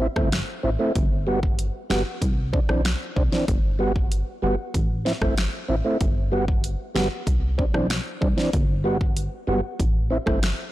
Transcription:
0.00 C4 E4
0.16 G1 A3 C4 E4, kick, cross-stick
0.32 finger snap, snare, closed hi-hat
0.63 A1 C4 E4
0.79 A3 C4 E4
0.95 G1, kick, closed hi-hat
1.27 G3 B3 F#4
1.43 kick
1.59 closed hi-hat
1.90 G1 G3 B3 F#4, finger snap, snare
2.22 C2, kick, closed hi-hat
2.53 C4 D4, kick
2.69 B1 E3 C4 D4, cross-stick
2.85 finger snap, snare, closed hi-hat
3.16 C2 C4 D4, kick
3.32 E3 C4 D4, snare
3.48 G1, kick, closed hi-hat
3.79 G3 B3 F#4
3.96 kick
4.12 closed hi-hat
4.42 G1 G3 B3 F#4
4.74 A1, kick, closed hi-hat
5.05 C4 E4, snare
5.21 G1 A3 C4 E4, kick, cross-stick
5.38 finger snap, snare, closed hi-hat
5.68 A1 C4 E4
5.84 A3 C4 E4
6.01 G1, kick, closed hi-hat
6.32 G3 B3 F#4
6.48 kick
6.64 closed hi-hat
6.95 G1 G3 B3 F#4, finger snap, snare
7.27 C2, kick, closed hi-hat
7.58 C4 D4, kick
7.74 B1 E3 C4 D4, cross-stick
7.90 finger snap, snare, closed hi-hat
8.21 C2 C4 D4, kick
8.37 E3 C4 D4, snare
8.53 G1, kick, closed hi-hat
8.84 G3 B3 F#4
9.01 kick
9.17 closed hi-hat
9.47 G1 G3 B3 F#4
9.80 A1, kick, closed hi-hat
10.10 C4 E4
10.26 G1 A3 C4 E4, kick, cross-stick
10.43 finger snap, snare, closed hi-hat

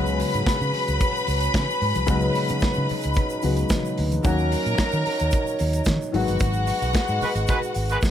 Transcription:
Already playing: C#2 C#3 F#3 G#3 B3 C#4 F#4 B4 B5
0.06 shaker
0.20 open hi-hat, muted conga, shaker
0.34 G#2, closed hi-hat, shaker
0.46 muted fingered electric bass stroke, kick, snare, closed hi-hat, high conga, shaker
0.61 C#3, shaker
0.74 open hi-hat, muted conga
0.88 C#2, closed hi-hat, shaker
1.00 kick, closed hi-hat, muted conga, shaker
1.17 shaker
1.27 C#2, open hi-hat, muted conga, shaker
1.41 closed hi-hat, shaker
1.54 C#3, kick, snare, closed hi-hat, high conga, shaker
1.70 shaker
1.82 G#2, open hi-hat
1.95 C2, closed hi-hat, high conga, shaker
2.07 C#2 C#3 F#3 G#3 B3 D#4 F#4, kick, closed hi-hat, shaker
2.20 shaker
2.34 open hi-hat, muted conga, shaker
2.48 C#3, closed hi-hat, shaker
2.60 muted fingered electric bass stroke, kick, snare, closed hi-hat, high conga, shaker
2.74 C#3, shaker
2.89 open hi-hat, muted conga, low conga
3.01 C#2, closed hi-hat, shaker
3.14 kick, closed hi-hat, shaker
3.18 muted conga, low conga
3.30 shaker
3.42 C#2 C#3 F#3 G#3 B3 F#4, open hi-hat, muted conga, shaker
3.57 closed hi-hat, shaker
3.69 kick, snare, closed hi-hat, high conga, shaker
3.85 shaker
3.98 D2, open hi-hat
4.12 closed hi-hat, high conga, shaker
4.23 D#2 D#3 F#3 A#3 C#4 F#4 A#4 C#5 A#5, kick, closed hi-hat, shaker
4.38 shaker
4.52 open hi-hat, muted conga, shaker
4.66 A#2, closed hi-hat, shaker
4.78 muted fingered electric bass stroke, kick, snare, closed hi-hat, high conga, shaker
4.92 D#3, shaker
5.06 open hi-hat, muted conga
5.19 D#2, closed hi-hat, shaker
5.31 kick, closed hi-hat, muted conga, shaker
5.47 shaker
5.59 D#2, open hi-hat, muted conga, shaker
5.73 closed hi-hat, shaker
5.85 D#3, kick, snare, closed hi-hat, high conga, shaker
6.02 shaker
6.12 G#1 D#3 F#3 G#3 B3 F#4 B4 F#5, open hi-hat
6.27 G1, closed hi-hat, high conga, shaker
6.39 G#1, kick, closed hi-hat, shaker
6.53 shaker
6.67 open hi-hat, muted conga, shaker
6.82 B1, closed hi-hat, shaker
6.93 muted fingered electric bass stroke, kick, snare, closed hi-hat, high conga, shaker
7.07 G#2, shaker
7.21 G#3 F#4 B4, open hi-hat, muted conga, low conga, shaker
7.35 G#1, closed hi-hat, shaker
7.47 G#3 F#4 B4, kick, closed hi-hat, muted conga, low conga, shaker
7.63 shaker
7.74 G#1, open hi-hat, shaker
7.89 G#3 F#4 B4, closed hi-hat, shaker
8.02 kick, snare, high conga, shaker

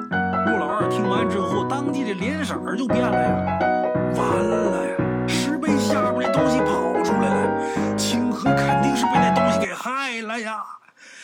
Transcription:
0.11 F#2 A#3 F#5 F#6
0.33 E5 E6
0.46 F#3 A#3 E4 F#5 F#6
0.69 D#5 D#6
0.80 B2 F#3 B3 D#4 C#5 C#6
1.04 B4 B5
1.15 F#2 F#3 A#3 E4 C#5 C#6
1.39 C#5 C#6
1.51 B2 D#4 B4 B5
1.86 F#3 B3 D#4
2.20 F#2
2.55 F#3 B3 D#4
2.89 B1 B2 B4 D#5
3.12 D#5 F#5
3.25 F#1 F#2
3.47 E5 G#5
3.60 F#3 B3 D#4 D#5 F#5
3.83 B4 D#5
3.95 B1 B2
4.18 G#4 B4
4.30 A#1 A#2 A#4 C#5
4.52 B4 D#5
4.65 F#3 C#4 E4 A#4 C#5
4.99 B1 B2
5.33 F#3 B3 D#4
5.67 G#1 G#2 G#4 B4
5.90 B4 D#5
6.02 F#3 B3 D#4
6.24 C#5 E5
6.36 D#2 D#3 B4 D#5
6.59 G#4 B4
6.72 F#3 B3 D#4
6.95 E4 G#4
7.08 G1 G2 G4 A#4
7.31 G#4 B4
7.42 A#3 C#4 D#4 G4 A#4
7.76 G#1 G#2
8.11 G#3 B3 D#4
8.45 C#2 C#3 C#5 F5
8.69 F5 G#5
8.80 G#3 B3 F4
9.03 F#5 A#5
9.15 F#1 F#2 E5 G#5
9.37 C#5 E5
9.49 G#3 A#3 C#4

